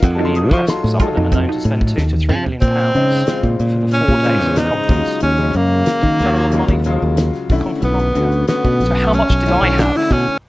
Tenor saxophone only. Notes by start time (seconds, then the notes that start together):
2.61 C4
3.93 C#4
4.58 D#4
5.23 C#4
5.56 A#3
7.84 B3
8.48 B3
9.14 C#4
9.80 D4
9.96 E4
10.13 C#4